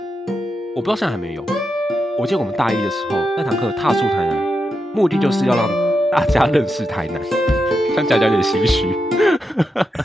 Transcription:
0.00 1.09 F4 soft
0.27 1.00 G3 medium
0.27 1.44 A#4 medium
1.09 1.52 F4 soft
1.48 2.21 G3 medium
1.48 2.68 D5 loud
1.90 2.28 F4 soft
2.29 3.10 F4 soft
2.69 3.41 G3 medium
2.69 3.09 C5 loud
3.10 3.49 G4 medium
3.51 3.90 F4 loud
3.89 4.61 G3 medium
3.89 4.69 G4 loud
4.31 7.08 D4 medium
4.71 6.28 F4 soft
5.12 5.50 G3 medium
5.50 5.89 F3 medium
5.50 7.31 D5 loud
6.27 7.00 D3 medium
6.27 6.68 A4 soft
6.27 kick medium
6.68 7.31 A4 soft
7.09 7.48 F4 soft
7.31 7.70 C5 loud
7.47 8.20 D3 medium
7.47 8.11 F4 medium
7.47 kick medium
7.71 8.10 A4 medium
7.89 8.27 D4 soft
8.12 8.50 G4 loud
8.28 9.37 D4 soft
8.53 9.11 A4 medium
8.68 9.37 D3 medium
8.68 9.09 F4 medium
8.68 kick medium
9.11 9.37 F4 loud

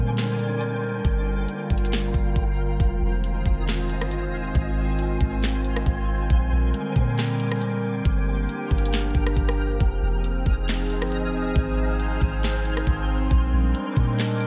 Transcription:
0.00 1.01 A#2 loud
0.00 1.03 D3 medium
0.00 1.03 G3 medium
0.00 1.01 G#3 medium
0.00 1.01 C4 medium
0.00 1.03 D4 medium
0.00 2.76 A#4 medium
0.00 1.01 C5 medium
0.00 2.76 G5 medium
0.00 1.03 G#5 medium
0.17 snare loud
0.17 closed hi-hat medium
0.39 closed hi-hat medium
0.61 closed hi-hat medium
1.04 1.47 G1 loud
1.04 2.78 D3 medium
1.04 2.78 G3 medium
1.04 2.78 A#3 medium
1.04 2.78 F4 medium
1.04 2.78 A#4 medium
1.04 kick loud
1.04 closed hi-hat medium
1.48 closed hi-hat medium
1.70 2.12 G1 loud
1.70 kick loud
1.70 closed hi-hat medium
1.78 closed hi-hat medium
1.85 closed hi-hat medium
1.92 snare loud
1.92 closed hi-hat medium
2.14 2.35 G1 loud
2.14 kick loud
2.14 closed hi-hat medium
2.36 2.78 G1 loud
2.36 kick loud
2.36 closed hi-hat medium
2.80 3.01 F1 loud
2.80 4.53 D#3 medium
2.80 8.01 G#3 medium
2.80 8.01 C4 medium
2.80 4.53 F4 medium
2.80 6.27 C5 medium
2.80 4.53 D#5 medium
2.80 8.01 G#5 medium
2.80 kick loud
2.80 closed hi-hat medium
3.02 3.44 F1 loud
3.24 closed hi-hat medium
3.46 4.02 F1 loud
3.46 kick medium
3.46 closed hi-hat medium
3.68 snare loud
3.68 closed hi-hat medium
3.90 closed hi-hat medium
4.00 4.29 G1 loud
4.00 cross-stick medium
4.11 closed hi-hat medium
4.27 4.54 F1 loud
4.55 5.18 G#1 loud
4.55 6.28 D#3 medium
4.55 6.28 F4 medium
4.55 6.29 F4 medium
4.55 8.02 C5 medium
4.55 kick loud
4.55 closed hi-hat medium
4.99 closed hi-hat medium
5.21 5.84 G#1 loud
5.21 kick loud
5.21 closed hi-hat medium
5.43 snare loud
5.43 closed hi-hat medium
5.65 closed hi-hat medium
5.76 cross-stick loud
5.86 6.28 G#1 loud
5.86 kick loud
5.86 closed hi-hat medium
6.30 6.51 A#1 loud
6.30 8.04 D3 medium
6.30 8.04 G3 medium
6.30 8.04 A#4 medium
6.30 9.77 G5 medium
6.30 8.04 D6 medium
6.30 kick loud
6.30 closed hi-hat medium
6.52 6.73 A#1 loud
6.74 closed hi-hat medium
6.96 8.01 A#2 loud
6.96 kick loud
6.96 closed hi-hat medium
7.18 snare loud
7.18 closed hi-hat medium
7.40 closed hi-hat medium
7.52 cross-stick loud
7.62 closed hi-hat medium
8.05 8.47 G1 loud
8.05 11.52 F3 medium
8.05 9.79 A#3 medium
8.05 9.79 D4 medium
8.05 9.79 G4 medium
8.05 9.79 A#4 medium
8.05 13.27 F6 medium
8.05 kick loud
8.05 closed hi-hat medium
8.49 closed hi-hat medium
8.71 9.13 G1 loud
8.71 kick loud
8.71 closed hi-hat medium
8.78 closed hi-hat medium
8.85 closed hi-hat medium
8.93 snare loud
8.93 closed hi-hat medium
9.15 9.36 G1 loud
9.15 kick loud
9.15 closed hi-hat medium
9.27 cross-stick loud
9.36 9.79 G1 loud
9.36 kick loud
9.36 closed hi-hat medium
9.49 cross-stick loud
9.80 10.02 F1 loud
9.80 11.54 C4 medium
9.80 13.27 D#4 medium
9.80 13.27 G#4 medium
9.80 13.27 C5 medium
9.80 11.54 D#5 medium
9.80 13.27 G#5 medium
9.80 kick loud
9.80 closed hi-hat medium
10.02 10.44 F1 loud
10.24 closed hi-hat medium
10.46 11.03 F1 loud
10.46 kick loud
10.46 closed hi-hat medium
10.68 snare loud
10.68 closed hi-hat medium
10.90 closed hi-hat medium
11.01 11.30 G1 loud
11.01 cross-stick loud
11.12 closed hi-hat medium
11.29 11.54 F1 loud
11.56 12.19 G#1 loud
11.56 13.29 F3 medium
11.56 14.46 C4 medium
11.56 14.46 C5 medium
11.56 kick loud
11.56 closed hi-hat medium
12.00 closed hi-hat medium
12.21 12.84 G#1 loud
12.21 kick loud
12.21 closed hi-hat medium
12.43 snare loud
12.43 closed hi-hat medium
12.65 closed hi-hat medium
12.77 cross-stick loud
12.87 13.29 G#1 loud
12.87 kick loud
12.87 closed hi-hat medium
13.31 13.52 A#1 loud
13.31 14.46 G3 medium
13.31 14.46 G#3 medium
13.31 14.46 D4 medium
13.31 14.46 A#4 medium
13.31 14.46 G5 medium
13.31 14.46 G#5 medium
13.31 14.46 D6 medium
13.31 kick loud
13.31 closed hi-hat medium
13.53 13.74 A#1 loud
13.75 closed hi-hat medium
13.97 14.46 A#2 loud
13.97 kick loud
13.97 closed hi-hat medium
14.19 snare loud
14.19 closed hi-hat medium
14.40 closed hi-hat medium

